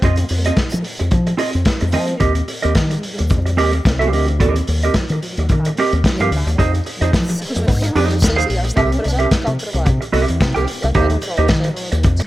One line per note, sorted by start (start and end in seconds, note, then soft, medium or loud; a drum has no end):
0.02 0.22 F2 medium
0.02 0.21 C4 medium
0.02 0.18 F4 medium
0.02 0.18 G#4 medium
0.02 0.17 D#5 medium
0.02 kick loud
0.02 closed hi-hat medium
0.17 muted clean electric guitar stroke soft
0.17 closed hi-hat soft
0.29 0.50 F2 medium
0.29 muted clean electric guitar stroke soft
0.29 open hi-hat medium
0.44 0.56 C4 soft
0.44 0.56 F4 medium
0.44 0.57 G#4 medium
0.44 0.57 D#5 medium
0.44 closed hi-hat soft
0.57 muted clean electric guitar stroke soft
0.57 kick loud
0.57 snare medium
0.57 closed hi-hat medium
0.71 0.82 F3 medium
0.71 muted clean electric guitar stroke medium
0.71 closed hi-hat soft
0.84 open hi-hat medium
0.99 1.09 F2 medium
0.99 muted clean electric guitar stroke soft
0.99 closed hi-hat soft
1.11 1.32 F3 medium
1.11 muted clean electric guitar stroke soft
1.11 kick loud
1.11 closed hi-hat soft
1.27 muted clean electric guitar stroke medium
1.27 closed hi-hat soft
1.37 1.57 C4 medium
1.37 1.52 F4 medium
1.37 1.52 G#4 loud
1.37 1.51 D#5 loud
1.37 open hi-hat medium
1.52 1.63 F2 medium
1.52 muted clean electric guitar stroke soft
1.52 closed hi-hat soft
1.65 muted clean electric guitar stroke soft
1.65 kick loud
1.65 snare loud
1.65 closed hi-hat medium
1.81 1.95 F2 medium
1.81 muted clean electric guitar stroke medium
1.81 closed hi-hat soft
1.92 2.14 F3 medium
1.92 2.12 C4 medium
1.92 2.08 F4 medium
1.92 2.07 G#4 medium
1.92 2.07 D#5 medium
1.92 open hi-hat medium
2.07 muted clean electric guitar stroke soft
2.07 closed hi-hat soft
2.20 2.41 D#2 loud
2.20 2.39 C4 medium
2.20 2.34 G4 medium
2.20 2.34 A#4 medium
2.20 2.34 D#5 medium
2.20 kick loud
2.20 closed hi-hat medium
2.35 muted clean electric guitar stroke soft
2.35 closed hi-hat soft
2.48 muted clean electric guitar stroke soft
2.48 open hi-hat medium
2.62 2.73 D#2 medium
2.62 2.74 C4 soft
2.62 2.74 G4 soft
2.62 2.75 A#4 medium
2.62 2.75 D#5 medium
2.62 closed hi-hat soft
2.75 2.96 D#3 medium
2.75 muted clean electric guitar stroke medium
2.75 kick loud
2.75 snare medium
2.75 closed hi-hat medium
2.90 muted clean electric guitar stroke soft
2.90 closed hi-hat soft
3.03 open hi-hat medium
3.18 3.31 D#2 medium
3.18 muted clean electric guitar stroke soft
3.18 closed hi-hat soft
3.30 3.59 F2 medium
3.30 muted clean electric guitar stroke soft
3.30 kick loud
3.30 closed hi-hat medium
3.46 muted clean electric guitar stroke medium
3.46 closed hi-hat soft
3.57 3.79 D#2 medium
3.57 3.76 C4 medium
3.57 3.73 G4 medium
3.57 3.73 A#4 medium
3.57 3.72 D#5 loud
3.57 open hi-hat medium
3.73 muted clean electric guitar stroke soft
3.73 closed hi-hat soft
3.85 4.13 C2 medium
3.85 muted clean electric guitar stroke soft
3.85 kick loud
3.85 snare loud
3.85 closed hi-hat medium
3.99 4.11 C4 medium
3.99 4.12 G4 medium
3.99 4.12 A#4 medium
3.99 4.13 F5 medium
3.99 closed hi-hat soft
4.12 4.41 D2 medium
4.12 4.28 C4 medium
4.12 4.28 G4 medium
4.12 4.27 A#4 medium
4.12 4.27 D#5 medium
4.12 open hi-hat medium
4.28 muted clean electric guitar stroke soft
4.28 closed hi-hat soft
4.40 4.61 D#2 loud
4.40 4.61 C4 medium
4.40 4.56 G4 medium
4.40 4.56 A#4 loud
4.40 4.55 D#5 medium
4.40 kick loud
4.40 closed hi-hat medium
4.56 muted clean electric guitar stroke medium
4.56 closed hi-hat soft
4.67 4.88 D#2 medium
4.67 muted clean electric guitar stroke soft
4.67 open hi-hat medium
4.82 4.95 C4 medium
4.82 4.95 G4 medium
4.82 4.95 A#4 medium
4.82 4.95 D#5 medium
4.82 closed hi-hat soft
4.94 muted fingered electric bass stroke soft
4.94 kick loud
4.94 snare medium
4.94 closed hi-hat medium
5.09 5.19 D#3 medium
5.09 muted clean electric guitar stroke soft
5.09 closed hi-hat soft
5.22 open hi-hat medium
5.37 5.46 D#2 medium
5.37 muted clean electric guitar stroke soft
5.37 closed hi-hat soft
5.49 5.70 D#3 medium
5.49 muted clean electric guitar stroke soft
5.49 kick loud
5.49 closed hi-hat medium
5.65 muted clean electric guitar stroke soft
5.65 closed hi-hat soft
5.77 5.96 C4 medium
5.77 5.94 G4 loud
5.77 5.94 A#4 medium
5.77 5.93 D#5 loud
5.77 open hi-hat medium
5.93 6.01 D#2 medium
5.93 muted clean electric guitar stroke soft
5.93 closed hi-hat soft
6.04 muted clean electric guitar stroke soft
6.04 kick loud
6.04 snare loud
6.04 closed hi-hat medium
6.20 6.29 G2 medium
6.20 6.31 C4 medium
6.20 6.31 G4 medium
6.20 6.32 A#4 medium
6.20 6.32 F5 medium
6.20 closed hi-hat soft
6.31 6.43 D2 medium
6.31 open hi-hat medium
6.46 6.55 D#2 medium
6.46 muted clean electric guitar stroke soft
6.46 closed hi-hat soft
6.58 6.79 F2 loud
6.58 6.77 D#4 medium
6.58 6.74 G#4 medium
6.58 6.73 C5 medium
6.58 6.73 D#5 medium
6.58 kick medium
6.58 closed hi-hat medium
6.74 muted clean electric guitar stroke soft
6.74 closed hi-hat soft
6.86 muted clean electric guitar stroke soft
6.86 open hi-hat medium
7.01 7.10 F2 loud
7.01 7.12 D#4 medium
7.01 7.12 G#4 medium
7.01 7.12 C5 medium
7.01 7.13 D#5 medium
7.01 closed hi-hat medium
7.13 7.34 F3 loud
7.13 muted clean electric guitar stroke soft
7.13 kick loud
7.13 snare medium
7.13 closed hi-hat medium
7.29 muted clean electric guitar stroke soft
7.29 closed hi-hat soft
7.42 open hi-hat medium
7.56 7.65 F2 medium
7.56 muted clean electric guitar stroke soft
7.56 closed hi-hat soft
7.67 7.89 G#2 medium
7.67 muted clean electric guitar stroke soft
7.67 kick medium
7.67 closed hi-hat soft
7.82 muted clean electric guitar stroke soft
7.82 closed hi-hat soft
7.95 8.23 F2 medium
7.95 8.16 D#4 loud
7.95 8.10 G#4 loud
7.95 8.10 C5 loud
7.95 8.09 D#5 loud
7.95 open hi-hat medium
8.10 muted clean electric guitar stroke soft
8.10 closed hi-hat soft
8.22 8.43 D#2 medium
8.22 muted clean electric guitar stroke soft
8.22 kick loud
8.22 snare loud
8.22 closed hi-hat medium
8.36 8.47 D#4 medium
8.36 8.47 G#4 medium
8.36 8.47 C5 medium
8.36 8.48 F5 medium
8.36 closed hi-hat soft
8.48 8.70 A#1 medium
8.48 muted clean electric guitar stroke soft
8.48 open hi-hat medium
8.64 muted clean electric guitar stroke soft
8.64 closed hi-hat soft
8.76 8.98 C2 medium
8.76 8.96 C4 medium
8.76 8.91 G4 medium
8.76 8.91 A#4 medium
8.76 8.90 E5 medium
8.76 kick medium
8.76 closed hi-hat medium
8.91 muted clean electric guitar stroke soft
8.91 closed hi-hat soft
9.04 9.25 C2 medium
9.04 muted clean electric guitar stroke soft
9.04 open hi-hat medium
9.19 9.29 C4 medium
9.19 9.30 G4 medium
9.19 9.30 A#4 medium
9.19 9.31 E5 medium
9.19 closed hi-hat soft
9.31 muted clean electric guitar stroke soft
9.31 muted fingered electric bass stroke soft
9.31 kick loud
9.31 snare medium
9.31 closed hi-hat medium
9.46 9.56 C3 medium
9.46 muted clean electric guitar stroke soft
9.46 closed hi-hat soft
9.59 open hi-hat medium
9.73 9.83 C2 medium
9.73 muted clean electric guitar stroke soft
9.73 closed hi-hat soft
9.85 9.98 C3 medium
9.85 muted clean electric guitar stroke soft
9.85 kick loud
9.85 closed hi-hat medium
10.01 muted clean electric guitar stroke medium
10.01 closed hi-hat soft
10.12 10.25 C2 medium
10.12 10.34 C4 loud
10.12 10.27 G4 medium
10.12 10.26 A#4 medium
10.12 10.26 E5 medium
10.12 open hi-hat medium
10.27 10.38 E2 medium
10.27 muted clean electric guitar stroke soft
10.27 closed hi-hat soft
10.40 10.52 C3 loud
10.40 muted clean electric guitar stroke soft
10.40 kick loud
10.40 snare loud
10.40 closed hi-hat medium
10.54 10.65 C2 medium
10.54 10.66 C4 medium
10.54 10.66 G4 medium
10.54 10.66 A#4 medium
10.54 10.67 G5 medium
10.54 closed hi-hat soft
10.67 muted clean electric guitar stroke soft
10.67 open hi-hat medium
10.82 10.92 C2 medium
10.82 muted clean electric guitar stroke soft
10.82 closed hi-hat soft
10.94 11.16 D#2 loud
10.94 11.14 D#4 medium
10.94 11.10 G4 medium
10.94 11.10 C5 medium
10.94 11.09 D#5 medium
10.94 kick loud
10.94 closed hi-hat medium
11.10 muted clean electric guitar stroke medium
11.10 closed hi-hat soft
11.22 muted clean electric guitar stroke soft
11.22 open hi-hat medium
11.37 11.47 D#2 loud
11.37 11.48 D#4 medium
11.37 11.48 G4 medium
11.37 11.49 C5 medium
11.37 11.49 D#5 medium
11.37 closed hi-hat medium
11.48 11.70 D#3 loud
11.48 muted clean electric guitar stroke soft
11.48 kick loud
11.48 snare loud
11.48 closed hi-hat medium
11.64 muted clean electric guitar stroke soft
11.64 closed hi-hat medium
11.76 open hi-hat medium
11.92 12.05 D#2 medium
11.92 muted clean electric guitar stroke medium
11.92 closed hi-hat soft
12.03 12.22 F2 medium
12.03 muted clean electric guitar stroke soft
12.03 kick loud
12.03 closed hi-hat medium